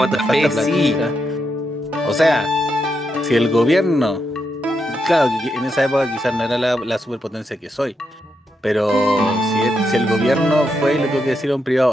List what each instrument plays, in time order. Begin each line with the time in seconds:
Already playing: guzheng G3, cello G3, pipa A4, erhu A5
0.00 dizi A5
0.11 cello A3, pipa A4, dizi A5, erhu A5
0.19 erhu C6
0.26 pipa A4, erhu A5
0.36 dizi E5
0.40 guzheng D3, cello D3, pipa D4, dizi D5, erhu D5
0.50 pipa D4
0.57 pipa D4
0.64 pipa D4
0.71 guzheng A3, pipa D4, high woodblock
0.79 pipa D4
0.86 pipa D4
0.95 pipa D4
1.02 pipa D4, guzheng D4
1.09 pipa D4
1.16 pipa D4
1.93 guzheng D3, pipa D4, erhu D5, dizi D5, high woodblock
2.23 pipa A4, erhu A5, dizi A5
2.69 pipa A4
2.83 pipa G4, erhu G5
3.09 dizi E5, erhu E5
3.13 guzheng D3, pipa D4, erhu D5, dizi D5, high woodblock
3.58 pipa D4
4.36 high woodblock
4.64 pipa E4, erhu E5, dizi E5
4.70 dizi E5 G5
4.79 erhu G5, dizi G5
4.94 pipa A4, erhu A5, dizi A5
5.39 erhu G5
5.47 erhu A5
5.56 erhu G5, high woodblock
5.63 erhu A5
5.69 pipa G4, erhu G5, dizi G5
5.99 pipa G4, erhu G5
6.16 pipa A4, erhu A5, dizi A5, high woodblock, low woodblock
6.77 high woodblock
8.00 high woodblock
8.89 cello C4, pipa C5, dizi C6, erhu C6
9.17 guzheng A2, cello A3, pipa A4, erhu A5, dizi A5, high woodblock
9.62 pipa A4
9.76 cello G3, pipa G4, dizi G5, erhu G5
10.07 pipa G4, dizi G5, erhu G5
10.21 pipa E4, dizi E5, erhu E5
10.35 guzheng E3, cello E3, pipa E4, erhu E5, dizi E5, high woodblock
10.67 cello D3, pipa D4, erhu D5, dizi D5
10.82 pipa E4, dizi E5, erhu E5
10.98 cello D3, pipa D4, erhu D5, dizi D5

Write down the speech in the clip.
JP, sí. Platita?". O sea, si el gobierno claro, que en esa época quizás no era la, la superpotencia que soy. Pero si, es- si el gobierno fue y le tuvo que decir a un privado,